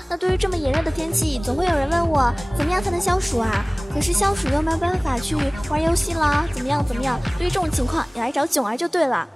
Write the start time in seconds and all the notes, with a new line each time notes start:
0.29 F1 F2 G3 G4, kick
0.41 F2
0.52 F2, open hi-hat
0.65 G#1 F2
0.75 G2, kick, clap
0.88 F2
0.99 F3, open hi-hat
1.11 A#2
1.22 G#2, kick
1.34 G#3
1.45 F2, open hi-hat
1.58 D#1 F3
1.68 F2, kick, clap
1.81 G#1 F2
1.92 F1 F2, open hi-hat
2.04 F2, kick
2.15 F1 G2, kick
2.27 F2
2.38 F3, open hi-hat
2.51 G#1 A#2
2.61 G#2, kick, clap
2.74 G#3
2.85 F2, open hi-hat
2.97 F3
3.08 F2, kick
3.20 F2
3.31 F2, open hi-hat
3.44 D#1 F2
3.54 G2, kick, clap
3.67 F1 F2
3.78 F3, open hi-hat
3.90 A#2, kick
4.01 F1 G#2, kick
4.13 G#3
4.24 F2, open hi-hat
4.37 G#1 F3
4.47 F2, kick, clap
4.60 F2
4.71 F2, open hi-hat
4.83 F2
4.94 G2, kick
5.06 F2
5.17 F3, open hi-hat
5.30 D#1 A#2
5.40 G#2, kick, clap
5.53 G#1 G#3
5.64 F1 F2, open hi-hat
5.76 F3, kick
5.87 F1 F2, kick
6.00 F2
6.10 F2, open hi-hat
6.23 G#1 F2
6.33 G2, kick, clap
6.46 F2
6.57 F3, open hi-hat
6.69 A#2
6.80 G#2, kick
6.93 G#3
7.03 D#3, open hi-hat
7.16 D#1 G#2
7.26 F3, kick, clap
7.39 F1 F2
7.50 C3, open hi-hat
7.62 G#2, kick
7.73 F1 F2, kick, crash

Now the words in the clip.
那对于这么炎热的天气，总会有人问我，怎么样才能消暑啊？可是消暑又没办法去玩游戏了，怎么样？怎么样？对于这种情况，你来找囧儿就对了。